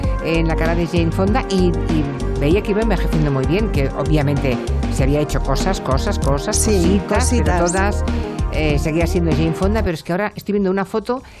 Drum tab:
HH |xxxxxxxxxxxxxxxx|xxxxxxxxxxxxxxxx|xxxxxxxxxxxxxxxx|xxxxxxxxxxxxxxxx|
SD |----o-------o---|----o-------oo-o|----o-------o---|----o-------o---|
BD |o-----o-o-------|o-----ooo-o-----|o-----o-o-------|o-----ooo-o-----|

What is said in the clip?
en la cara de Jane Fonda y, y veía que iba envejeciendo muy bien, que obviamente se había hecho cosas, cosas, cosas, cositas, pero todas eh, seguía siendo Jane Fonda, pero es que ahora estoy viendo una foto